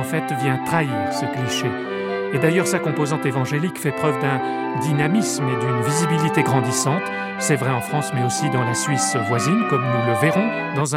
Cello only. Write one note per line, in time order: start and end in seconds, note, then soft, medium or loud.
0.00 0.32 C3 soft
0.37 0.81 C3 soft
0.88 1.31 C3 soft
1.37 1.80 C3 soft
1.85 2.31 G2 medium
2.35 2.87 G2 medium
2.86 3.69 C3 soft
3.88 5.84 C3 soft
5.89 6.39 G2 medium
6.38 6.90 C3 medium
6.88 7.68 G2 soft
7.88 7.96 C2 soft
8.13 8.21 C2 soft
8.38 8.46 C2 soft
8.63 8.71 C2 soft
8.87 8.95 C2 medium
9.11 9.19 C2 soft
9.36 9.44 C2 medium
9.60 9.68 C2 medium
9.84 10.35 D2 medium
10.34 10.81 E2 medium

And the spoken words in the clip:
en fait vient trahir ce cliché. Et d'ailleurs, sa composante évangélique fait preuve d'un dynamisme et d'une visibilité grandissante. C'est vrai en France, mais aussi dans la Suisse voisine, comme nous le verrons dans